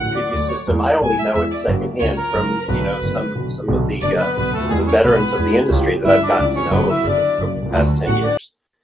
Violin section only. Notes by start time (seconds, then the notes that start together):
0.00 F#5
0.15 D5
0.30 D5
0.50 C#5
1.03 G#5
1.18 E5
1.35 E5
1.51 D5
2.00 C#5
2.17 A#4
2.59 A#4
2.67 B4
4.01 D5
4.19 B4
4.34 B4
4.53 A4
4.70 G#4
4.88 C#5
5.06 B4
6.07 E5
6.25 D5
6.40 D5
6.55 C#5
6.72 B4
6.89 E5
7.08 D5
8.07 F#5
8.25 D5